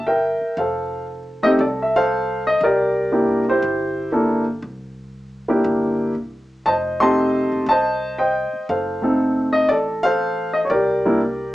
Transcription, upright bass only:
0.00 0.38 G1 medium
0.41 muted upright bass stroke soft
0.57 1.55 F1 medium
1.59 2.56 C2 medium
2.61 3.58 C2 medium
3.62 4.60 G1 medium
4.62 5.60 C2 medium
5.64 6.12 G1 medium
6.15 6.62 C2 medium
6.66 7.47 F1 medium
7.52 7.66 F#1 medium
7.66 8.48 C2 medium
8.53 muted upright bass stroke soft
8.69 9.66 F#1 medium
9.69 10.66 A1 medium
10.70 11.54 C2 medium

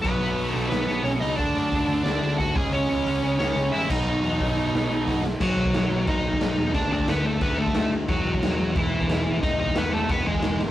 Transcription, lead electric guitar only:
0.02 0.68 B3 medium
0.02 0.55 B4 medium
0.55 0.68 A4 medium
0.70 1.03 B3 medium
0.70 1.04 B4 medium
1.04 1.11 C#4 medium
1.04 1.09 C#5 medium
1.21 1.37 D#4 medium
1.21 1.35 D#5 loud
1.35 2.01 D4 medium
1.35 2.02 D5 medium
2.03 2.37 D4 medium
2.03 2.36 D5 loud
2.38 2.56 F#4 medium
2.38 2.55 F#5 medium
2.55 2.72 G#4 medium
2.55 2.73 G#5 loud
2.73 3.37 C#4 medium
2.73 3.36 C#5 medium
3.39 3.71 C#4 medium
3.39 3.74 C#5 loud
3.72 3.89 E4 medium
3.72 3.89 E5 medium
3.89 5.21 D#4 medium
3.89 5.24 D#5 medium
5.41 6.04 F#3 medium
5.41 6.10 F#4 medium
6.08 6.74 D#4 loud
6.08 6.71 D#5 medium
6.75 6.91 D4 loud
6.75 6.90 D5 medium
6.92 7.09 D4 loud
6.92 7.07 D5 medium
7.09 7.26 B3 medium
7.09 7.24 B4 medium
7.25 7.41 A3 medium
7.25 7.41 A4 medium
7.42 7.59 B3 loud
7.42 7.57 B4 medium
7.58 7.92 A3 loud
7.58 7.89 A4 medium
8.09 8.72 F#3 medium
8.09 8.77 F#4 loud
8.77 9.39 E3 medium
8.77 9.42 E4 loud
9.43 9.59 D#4 loud
9.43 9.58 D#5 medium
9.60 9.77 D#4 medium
9.60 9.75 D#5 medium
9.77 9.94 B3 medium
9.77 9.93 B4 medium
9.93 10.10 A3 medium
9.93 10.09 A4 medium
10.11 10.26 B3 medium
10.11 10.26 B4 medium
10.27 10.60 G#3 loud
10.27 10.58 G#4 medium

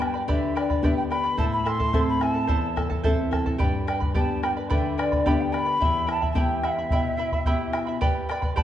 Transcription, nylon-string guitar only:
0.00 0.24 G2 medium
0.00 0.26 B3 soft
0.00 0.26 D4 soft
0.00 0.27 G4 soft
0.28 1.35 D3 medium
0.82 1.36 B3 soft
0.82 1.36 D4 soft
0.82 1.37 G4 soft
1.37 2.45 A2 medium
1.93 2.47 C4 soft
1.93 2.47 E4 soft
1.93 2.48 A4 soft
2.49 3.56 E2 medium
3.04 3.58 C4 soft
3.04 3.58 E4 soft
3.04 3.58 A4 medium
3.60 4.67 G2 medium
4.16 4.69 B3 soft
4.16 4.69 D4 soft
4.16 4.69 G4 soft
4.71 5.77 D3 medium
5.26 5.79 B3 soft
5.26 5.79 D4 soft
5.26 5.79 G4 soft
5.80 6.87 E2 soft
6.35 6.89 B3 soft
6.35 6.89 E4 soft
6.35 6.89 G4 soft
6.92 7.98 B2 medium
7.46 8.00 B3 soft
7.46 8.00 E4 soft
7.46 8.00 G4 soft

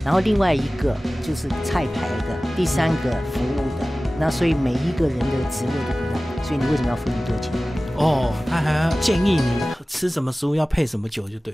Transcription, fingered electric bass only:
0.12 0.37 A1 medium
0.47 0.55 A1 medium
0.58 0.75 G#1 medium
0.82 0.99 G#1 medium
1.05 1.22 E1 medium
1.28 1.45 D#1 medium
1.50 1.76 E2 medium
1.86 1.94 G#2 medium
1.97 2.23 E2 medium
2.32 2.40 E2 medium
2.43 2.60 D#2 medium
2.66 2.83 D#2 medium
2.89 3.07 B1 medium
3.12 3.29 C2 medium
3.35 3.61 C#2 loud
3.70 3.79 E2 medium
3.82 4.08 C#2 medium
4.16 4.25 C#2 medium
4.28 4.45 B1 loud
4.52 4.69 B1 medium
4.75 4.92 D2 medium
4.98 5.15 D#2 medium
5.21 5.47 E2 medium
5.56 5.65 G#2 medium
5.67 5.93 E2 medium
6.02 6.28 E2 medium
6.38 6.55 D#2 medium
6.59 6.77 A1 medium
6.84 7.01 A#1 medium
7.06 7.32 B1 loud
7.40 7.49 D#2 medium
7.52 7.78 B1 medium
7.88 7.96 B1 medium
8.00 8.17 A1 medium
8.23 8.40 A1 medium
8.46 8.63 D2 medium
8.69 8.86 D#2 medium
8.93 9.09 E2 loud
9.27 9.35 E2 medium
9.39 9.56 B1 medium
9.62 9.74 E3 loud

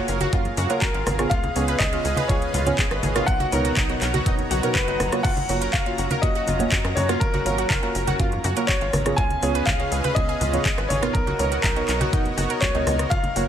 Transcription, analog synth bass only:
0.08 0.28 F#1 medium
0.33 0.52 F#2 medium
0.58 0.67 F#2 loud
0.82 0.92 G#1 medium
0.94 1.04 G#1 loud
1.07 1.26 G#1 loud
1.31 1.51 C#2 loud
1.56 1.75 C#2 medium
1.80 2.00 C#2 medium
2.05 2.15 C#2 medium
2.29 2.49 C#2 loud
2.54 2.74 C#2 medium
2.79 2.89 G#1 medium
2.91 3.01 G#1 loud
3.03 3.23 G#1 medium
3.28 3.47 B1 medium
3.53 3.72 C#2 loud
3.77 3.97 B1 loud
4.02 4.21 B1 medium
4.26 4.46 F#1 medium
4.51 4.61 B1 loud
4.75 4.85 F#1 medium
4.88 4.98 F#1 loud
5.00 5.10 F#1 loud
5.24 5.44 F#1 loud
5.49 5.69 F#1 medium
5.74 5.93 F#1 medium
5.98 6.08 F#1 medium
6.23 6.43 F#1 medium
6.48 6.67 F#1 medium
6.72 6.82 F#2 medium
6.84 6.94 F#2 loud
6.97 7.16 F#2 medium
7.21 7.41 G#1 medium
7.46 7.66 G#1 loud
7.70 7.90 F#1 medium
7.95 8.15 F#1 medium
8.20 8.39 F#2 medium
8.44 8.54 F#2 loud
8.69 8.79 G#1 medium
8.81 8.91 G#1 loud
8.93 9.13 G#1 loud
9.18 9.38 C#2 loud
9.42 9.62 C#2 medium
9.67 9.87 C#2 medium
9.92 10.02 C#2 medium
10.16 10.36 C#2 loud
10.41 10.61 C#2 medium
10.65 10.75 G#1 medium
10.78 10.88 G#1 loud
10.90 11.10 G#1 medium
11.15 11.34 B1 medium
11.39 11.59 C#2 loud
11.64 11.84 B1 loud
11.89 12.08 B1 loud
12.13 12.33 F#1 medium
12.38 12.48 F#1 loud
12.62 12.72 C#2 medium
12.74 12.84 C#2 loud
12.87 13.06 C#2 loud
13.11 13.31 F#1 loud
13.36 13.48 F#1 medium

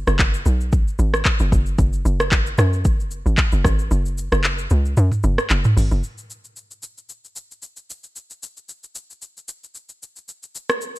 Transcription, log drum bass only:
0.07 0.43 F#1 medium
0.46 0.84 B1 medium
0.99 1.23 G#1 loud
1.40 1.51 F#1 loud
1.52 1.76 F#1 loud
1.79 2.03 F#1 loud
2.05 2.54 F#1 loud
2.58 2.87 F#2 loud
2.85 3.23 F#1 loud
3.26 3.37 G#1 medium
3.53 3.64 F#1 medium
3.65 3.89 G#1 medium
3.91 4.29 F#1 loud
4.32 4.67 F#1 medium
4.71 4.95 C#2 loud
4.97 5.11 F#2 loud
5.24 5.37 F#1 loud
5.50 5.64 F#1 loud
5.77 5.90 G#1 medium
5.91 6.02 F#1 loud

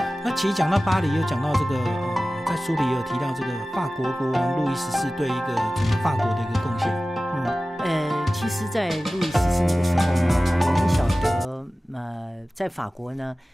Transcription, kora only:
0.00 1.84 F3 medium
0.00 0.29 C4 soft
0.00 0.30 E4 medium
0.00 0.91 G4 medium
0.30 1.54 C4 medium
0.61 1.22 F4 medium
0.92 2.47 G4 medium
1.23 3.09 F4 medium
1.54 2.17 C4 medium
1.86 4.34 F3 medium
2.17 2.78 C4 soft
2.48 3.41 G4 medium
2.78 4.03 C4 medium
3.10 3.73 F4 medium
3.41 4.97 G4 medium
3.73 5.58 F4 medium
4.04 4.66 C4 medium
4.35 6.84 F3 medium
4.66 5.29 C4 medium
4.98 5.91 G4 medium
5.29 6.54 C4 medium
5.59 6.22 F4 medium
5.91 7.46 G4 medium
6.22 8.09 F4 medium
6.54 7.16 C4 medium
6.85 9.14 F3 medium
7.16 7.79 C4 medium
7.47 8.41 G4 medium
7.79 9.59 C4 medium
8.10 9.61 F4 medium
8.42 9.83 G4 medium
9.35 11.45 F3 medium
9.35 11.22 A4 medium
9.98 10.60 D4 medium
10.29 11.45 E4 medium
10.60 11.45 D4 medium
11.23 11.45 A4 medium

